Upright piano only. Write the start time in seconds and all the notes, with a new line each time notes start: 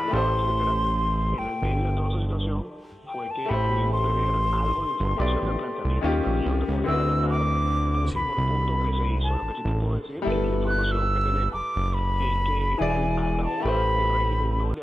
Already playing: E3 E4 G#4 D5
0.08 A3 G4
0.13 A4 C5
3.46 A3 G4
3.51 A4 C5
5.17 A3 B3 G4
5.21 D5
6.01 D#3 C#4 F4
6.05 G4
6.84 D3 C4
6.88 E4 F#4
6.92 B4
10.22 G3 E4
10.28 A4 B4
12.78 E3 E4 G#4
12.82 D5
13.60 A3 G4
13.66 B4 C5